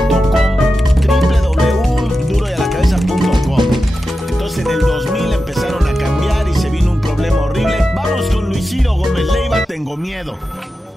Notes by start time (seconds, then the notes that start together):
Already playing: F#1
0.09 F#4 A4 E5, closed hi-hat, high conga
0.24 closed hi-hat, low conga
0.34 E5, kick, cross-stick, closed hi-hat
0.58 F#4 A4 D#5, closed hi-hat, low conga
0.74 closed hi-hat
0.85 C#2, kick, cross-stick, closed hi-hat
0.97 high conga
1.09 F#4 A4 C#5, closed hi-hat
1.21 F#4 A4 C#5, cross-stick, closed hi-hat, high conga
1.35 kick, closed hi-hat
1.58 F#4 A4 B4 D#5, cross-stick, closed hi-hat, low conga
1.72 closed hi-hat
1.84 B1, kick, closed hi-hat
1.96 D#4 F#4 B4, cross-stick
2.08 D#4 F#4 B4, closed hi-hat
2.22 closed hi-hat
2.34 kick, closed hi-hat
2.57 D#4 F#4 G#4, closed hi-hat, low conga
2.71 closed hi-hat
2.83 F#2, kick, cross-stick, closed hi-hat, high conga
2.96 high conga
3.08 D#4 F#4 A4, closed hi-hat
3.20 D#4 F#4 A4, cross-stick, closed hi-hat, high conga
3.32 C#2, kick, snare, high conga
3.45 high conga
3.57 D#2 D#4 F#4 B4, snare, low conga
3.69 snare, low conga
3.82 E2, kick, crash
4.06 E4 G#4 B4, cross-stick, closed hi-hat
4.20 E4 G#4 B4, closed hi-hat
4.32 G#4, kick, closed hi-hat
4.56 closed hi-hat, low conga
4.66 B4, closed hi-hat
4.81 B1 B4, kick, closed hi-hat
5.05 E4 G#4 B4 C#5, cross-stick, closed hi-hat
5.18 E4 G#4 B4, closed hi-hat, high conga
5.31 kick, closed hi-hat
5.54 B3 E4 G#4 B4 C#5, closed hi-hat, low conga
5.68 closed hi-hat, high conga
5.79 C#2 G#3 G#4, kick, closed hi-hat
6.04 E4 G#4 C#5, cross-stick, closed hi-hat
6.17 E4 G#4 C#5, closed hi-hat
6.30 kick, closed hi-hat
6.55 F#3 F#4, cross-stick, closed hi-hat, high conga, low conga
6.68 closed hi-hat
6.79 G#1 G#3 G#4, kick, closed hi-hat
7.04 E4 G#4 C#5, cross-stick, closed hi-hat
7.17 E4 G#4 E5, closed hi-hat, high conga
7.30 C#5, kick, closed hi-hat
7.54 E4 G#4 B4, closed hi-hat, low conga
7.64 E5, closed hi-hat, high conga
7.80 F#2 E5, kick, closed hi-hat
8.04 F#4 A#4 C#5 D#5, cross-stick, closed hi-hat
8.17 E4 F#4 A#4, closed hi-hat
8.29 kick, closed hi-hat
8.53 closed hi-hat, high conga, low conga
8.66 closed hi-hat
8.78 C#2, kick, closed hi-hat
9.04 F#4 A#4 C#5, cross-stick, closed hi-hat
9.16 F#4 A#4 C#5, closed hi-hat, high conga
9.29 C#5, kick, closed hi-hat
9.52 F#4 A#4 C#5 E5, closed hi-hat, low conga